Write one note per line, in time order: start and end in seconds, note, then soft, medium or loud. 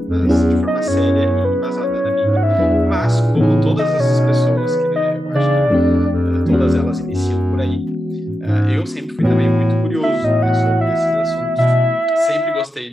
0.00 0.22 F#3 medium
0.00 0.23 A3 medium
0.00 0.24 C#4 medium
0.00 0.25 D#4 medium
0.00 0.26 G#4 medium
0.09 0.24 F2 medium
0.23 2.55 F#3 medium
0.23 2.56 B3 medium
0.23 2.57 C#4 medium
0.27 0.60 E2 loud
0.27 2.58 E4 medium
0.27 2.59 G#4 medium
0.67 0.89 D#5 medium
0.87 1.54 F#2 medium
0.87 1.46 C#5 medium
1.44 1.85 B4 medium
1.83 2.38 C#5 loud
2.04 2.11 G#2 soft
2.22 2.63 G#2 medium
2.36 2.45 F#5 medium
2.43 3.00 E5 loud
2.58 2.94 E2 medium
2.58 3.37 F#3 medium
2.58 3.38 D4 medium
2.58 3.39 E4 medium
2.58 3.38 B4 medium
2.63 3.40 G#4 medium
3.00 3.33 A#2 medium
3.35 3.72 A2 loud
3.35 5.68 C#3 medium
3.35 5.66 E3 medium
3.35 5.68 B3 medium
3.41 5.70 D#4 medium
3.41 5.71 G#4 medium
3.79 4.01 D#5 loud
3.99 4.65 B2 medium
3.99 4.56 C#5 loud
4.57 4.92 B4 medium
4.96 5.10 D#5 loud
5.16 5.23 C#3 soft
5.34 5.74 C#3 medium
5.34 6.08 D5 loud
5.70 6.06 F2 loud
5.70 6.49 F3 medium
5.70 6.50 A3 medium
5.70 6.50 C4 medium
5.70 6.51 D4 medium
5.70 6.51 G4 medium
6.12 6.45 F2 medium
6.46 9.17 E3 medium
6.46 9.18 G#3 medium
6.50 6.84 E2 loud
6.50 9.19 B3 medium
6.50 9.20 C#4 medium
6.54 9.21 F#4 medium
7.10 7.77 F#2 medium
8.27 8.34 G#2 soft
8.45 8.78 G#2 medium
9.19 11.90 E3 medium
9.19 11.91 A3 medium
9.23 9.90 A2 loud
9.23 11.92 B3 medium
9.23 11.93 E4 medium
9.27 11.94 F#4 medium
10.03 10.26 E5 loud
10.22 10.89 A2 medium
10.22 10.44 D#5 loud
10.42 10.80 F#5 loud
10.81 11.54 E5 loud
11.39 11.46 B2 soft
11.57 11.90 B2 medium
11.57 12.66 E5 loud